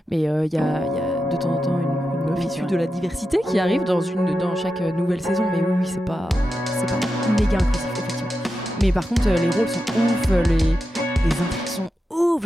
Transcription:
0.58 string section C#3 B3 F4 C#5
3.44 string section F#3 F#4 A4 C#5
4.15 string section F#3 F#4 A4 C#5
5.23 string section F#3 F#4 A4 C#5
6.30 string section B2 B3 D4 C#5, kick, closed hi-hat
6.52 closed hi-hat
6.66 closed hi-hat
6.88 closed hi-hat
7.02 snare, closed hi-hat
7.23 closed hi-hat
7.38 kick, closed hi-hat
7.60 kick, closed hi-hat
7.74 closed hi-hat
7.95 closed hi-hat
8.10 closed hi-hat
8.30 closed hi-hat
8.45 snare, closed hi-hat
8.66 closed hi-hat
8.81 kick, closed hi-hat
9.02 closed hi-hat
9.15 string section B2 B3 D4 C#5, kick, closed hi-hat
9.37 closed hi-hat
9.52 closed hi-hat
9.74 closed hi-hat
9.87 string section B2 B3 D4 C#5, snare, closed hi-hat
10.08 closed hi-hat
10.24 kick, closed hi-hat
10.45 kick, closed hi-hat
10.59 kick, closed hi-hat
10.81 closed hi-hat
10.95 string section B2 B3 D4 C#5, closed hi-hat
11.16 kick, closed hi-hat
11.31 snare, closed hi-hat
11.52 snare, closed hi-hat
11.67 closed hi-hat

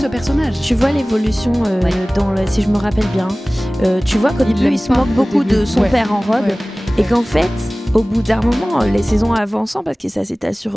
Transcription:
Already playing: synth keys G#3 C4 D#4 F4 G#4
0.17 fingered electric bass E1, closed hi-hat
0.27 fingered electric bass F1, synth keys G#3 C4 D#4 G4, kick, closed hi-hat
0.44 closed hi-hat
0.55 closed hi-hat
0.71 fingered electric bass F1, kick, closed hi-hat
0.82 fingered electric bass F2, synth keys G#3 C4 D#4 G4, snare, clap, closed hi-hat
0.99 closed hi-hat
1.10 muted fingered electric bass stroke, open hi-hat
1.26 fingered electric bass F2, kick, closed hi-hat
1.37 fingered electric bass F1, synth keys G#3 C4 D#4 G4, closed hi-hat
1.54 closed hi-hat
1.65 closed hi-hat
1.82 fingered electric bass C2, kick, closed hi-hat
1.92 synth keys D5 F5, snare, clap, closed hi-hat
2.09 fingered electric bass G#1, synth keys A#4 D5, kick, closed hi-hat
2.20 fingered electric bass G#1, synth keys G#4 C5, kick, closed hi-hat
2.37 fingered electric bass A1, synth keys F4 G#4, closed hi-hat
2.47 fingered electric bass A#1, synth keys G#3 C4 D#4 F4, kick, closed hi-hat
2.64 closed hi-hat
2.75 closed hi-hat
2.91 fingered electric bass A#1, kick, closed hi-hat
3.02 fingered electric bass A#2, synth keys G#3 C4 D#4 F4, snare, clap, closed hi-hat
3.19 closed hi-hat
3.30 muted fingered electric bass stroke, open hi-hat
3.47 fingered electric bass A#2, kick, closed hi-hat
3.57 fingered electric bass A#1, synth keys G#3 C4 D4 F4, closed hi-hat
3.64 synth keys D#4
3.74 closed hi-hat
3.85 closed hi-hat
4.02 fingered electric bass A#1, kick, closed hi-hat
4.12 synth keys G#3 C4 D#4 F4, snare, clap, closed hi-hat
4.29 fingered electric bass A#1, closed hi-hat
4.40 fingered electric bass D#2, synth keys G3 A#3 D4 F4, closed hi-hat
4.57 closed hi-hat
4.95 fingered electric bass D#2, synth keys G3 A#3 D4, kick, snare, crash
5.50 fingered electric bass D#2, synth keys G3 A#3 D4, kick, snare
5.77 fingered electric bass D#2, synth keys G3 A#3 D4, kick, snare, crash
6.05 snare
6.22 snare
6.33 snare
6.50 snare
6.60 snare
6.77 snare
6.87 fingered electric bass C2, synth keys G3 A#3 D4 F4, kick, closed hi-hat, crash, tambourine
7.04 closed hi-hat
7.15 closed hi-hat, tambourine
7.32 synth keys G3 A#3 D4 F4, muted fingered electric bass stroke, kick, closed hi-hat
7.42 fingered electric bass A#1, snare, clap, closed hi-hat, tambourine
7.59 closed hi-hat
7.70 open hi-hat, tambourine
7.87 fingered electric bass C2, kick, closed hi-hat
7.98 muted fingered electric bass stroke, closed hi-hat
8.15 fingered electric bass A#1, closed hi-hat
8.25 closed hi-hat, tambourine
8.42 synth keys G3 A#3 D4 F4, kick, closed hi-hat
8.52 snare, clap, closed hi-hat, tambourine
8.70 closed hi-hat
8.80 fingered electric bass G1, synth keys G3 A#3 D4 F4, closed hi-hat, tambourine
8.98 fingered electric bass E1, closed hi-hat
9.08 fingered electric bass F1, synth keys G#3 C4 D#4 G4, kick, closed hi-hat, tambourine
9.25 closed hi-hat
9.36 tambourine

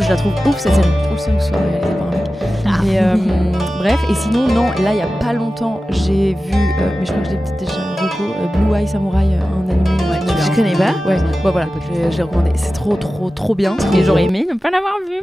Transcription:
Already playing: upright bass A1, cello section E3, ney E5
0.06 bouzouki D4, ney D5
0.11 cello section D3, riq
0.25 riq
0.37 bouzouki C4, ney C5, riq
0.42 cello section C3, bouzouki D4
0.52 bouzouki C4, ney C5
0.66 upright bass D2, cello section D3, bouzouki D4, ney D5, riq, frame drum
0.73 bouzouki C4
0.82 cello section D3, bouzouki D4, ney D5
1.27 upright bass D2, riq
1.43 riq
1.54 riq, frame drum
1.83 upright bass D2, riq, frame drum
2.12 riq, frame drum
2.41 upright bass A1, riq, frame drum
2.57 riq
2.72 riq
2.86 riq
3.01 riq
3.15 riq
3.29 upright bass D2, duduk D3, frame drum
3.53 bouzouki E4
3.60 bouzouki D4
3.88 upright bass D2, bouzouki E4
4.16 frame drum
4.34 bouzouki D4
4.46 upright bass D2, bouzouki C4, frame drum
4.67 bouzouki E4
4.75 bouzouki D4, frame drum
5.03 upright bass D3, frame drum
5.92 upright bass D2, frame drum
6.51 upright bass D2, bouzouki C4
6.79 frame drum
7.08 upright bass D2, frame drum
7.67 upright bass D3, bouzouki D4, frame drum
7.97 bouzouki E4
8.11 bouzouki D4
8.53 upright bass D2, duduk D3, frame drum
9.13 upright bass D2
9.41 frame drum
9.70 upright bass D2, frame drum
9.86 bouzouki E4
9.99 bouzouki F4, frame drum
10.21 bouzouki A4
10.28 upright bass D3, bouzouki G4, frame drum
10.74 bouzouki F4
10.87 bouzouki G4
11.15 upright bass D2, frame drum
11.33 bouzouki D4
11.75 upright bass D2
12.03 frame drum
12.33 upright bass D2, frame drum
12.63 frame drum
12.91 upright bass D3, frame drum
13.64 bouzouki F4
13.78 upright bass D2, duduk D3, bouzouki G4, riq, frame drum
13.92 bouzouki A4

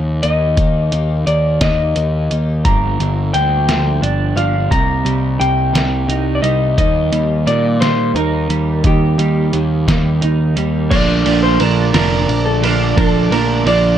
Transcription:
Already playing: picked electric bass D#2, clean electric guitar F5
0.22 picked electric bass D#2, clean electric guitar A#3 D#4 G4 D#5, closed hi-hat
0.57 picked electric bass D#2, clean electric guitar A#3 D#4 G4, kick, closed hi-hat
0.92 picked electric bass D#2, clean electric guitar A#3 D#4 G4, closed hi-hat
1.27 picked electric bass D#2, clean electric guitar A#3 D#4 G4 D5, closed hi-hat
1.61 picked electric bass D#2, clean electric guitar A#3 D#4 G4 D#5, kick, snare, closed hi-hat
1.96 picked electric bass D#2, closed hi-hat
2.31 picked electric bass D#2, clean electric guitar A#3 D#4 G4, closed hi-hat
2.65 picked electric bass G1, overdriven electric guitar G2, clean electric guitar F3 A#3 D4 G4 A#5, kick, closed hi-hat
2.99 picked electric bass G1, overdriven electric guitar D3, clean electric guitar F3 A#3 D4 G4, closed hi-hat
3.34 picked electric bass D2, overdriven electric guitar D3, clean electric guitar F3 A#3 D4 G4 G5, closed hi-hat
3.68 overdriven electric guitar F3, clean electric guitar F3 A#3 D4 G4, snare, closed hi-hat
4.02 picked electric bass G1, overdriven electric guitar D4, closed hi-hat
4.36 picked electric bass G1, overdriven electric guitar F3, clean electric guitar F3 A#3 D4 G4 F5, closed hi-hat
4.70 picked electric bass C2, overdriven electric guitar C3, clean electric guitar A#3 D#4 G4 A#5, kick, closed hi-hat
5.05 picked electric bass C2, overdriven electric guitar G3, clean electric guitar A#3 D#4 G4, closed hi-hat
5.39 picked electric bass C2, overdriven electric guitar C3, clean electric guitar A#3 D#4 G4 G5, closed hi-hat
5.74 picked electric bass C2, overdriven electric guitar G3, clean electric guitar A#3 D#4 G4, snare, closed hi-hat
6.08 picked electric bass C2, overdriven electric guitar D#4, closed hi-hat
6.35 clean electric guitar D5
6.42 picked electric bass C2, overdriven electric guitar G3, clean electric guitar A#3 D#4 G4 D#5, closed hi-hat
6.77 picked electric bass D#2, overdriven electric guitar D#3, clean electric guitar A#3 D#4 G4 D#5, kick, closed hi-hat
7.11 picked electric bass D#2, overdriven electric guitar G3, clean electric guitar A#3 D#4 G4, closed hi-hat
7.46 picked electric bass A#2, overdriven electric guitar D#3, clean electric guitar A#3 D#4 G4 D5, closed hi-hat
7.79 overdriven electric guitar G3, clean electric guitar A#3 D#4 G4 C5, snare, closed hi-hat
8.14 picked electric bass D#2, overdriven electric guitar D#4, clean electric guitar A#4, closed hi-hat
8.49 picked electric bass D#2, overdriven electric guitar G3, clean electric guitar A#3 D#4 G4, closed hi-hat
8.83 picked electric bass D#2, overdriven electric guitar D#3, clean electric guitar A#3 D#4 G4, kick, closed hi-hat
9.18 picked electric bass D#2, overdriven electric guitar G3, clean electric guitar A#3 D#4 G4, closed hi-hat
9.52 picked electric bass D#2, overdriven electric guitar D#3, clean electric guitar A#3 D#4 G4, closed hi-hat
9.87 picked electric bass D#2, overdriven electric guitar G3, clean electric guitar A#3 D#4 G4, kick, snare, closed hi-hat
10.21 picked electric bass D#2, overdriven electric guitar D#4, closed hi-hat
10.56 picked electric bass D#2, overdriven electric guitar G3, clean electric guitar A#3 D#4 G4, closed hi-hat
10.88 picked electric bass A#1, overdriven electric guitar A#2 D3 F3 A#3 D4, clean electric guitar F3 A3 D4 D5, analog synth pad D5 A5 D6, kick, crash, ride
10.92 clean electric guitar F4
11.25 picked electric bass A#1, overdriven electric guitar A#2 D3 F3 A#3 D4, clean electric guitar F3 A3 D4 F4, ride
11.43 clean electric guitar C5
11.59 picked electric bass A#1, overdriven electric guitar A#2 D3 F3 A#3 D4, clean electric guitar F3 A3 D4 F4 A#4, ride
11.93 picked electric bass F1, overdriven electric guitar A#2 D3 F3 D4, clean electric guitar F3 A3 D4 F4 A#4, snare, ride
12.28 picked electric bass A#1, ride
12.46 clean electric guitar A4
12.62 overdriven electric guitar A#2 D3 F3 A#3 D4, clean electric guitar F3 A3 D4 F4 A#4, ride
12.96 picked electric bass A#1, overdriven electric guitar A#2 D3 F3 A#3 D4, clean electric guitar F3 A3 D4 F4 A4, kick, ride
13.30 picked electric bass A#1, overdriven electric guitar A#2 D3 F3 A#3 D4, clean electric guitar F3 A3 D4 F4 A#4, ride
13.65 picked electric bass A#1, overdriven electric guitar A#2 D3 F3 A#3 D4, clean electric guitar F3 A3 D4 F4 D5, ride

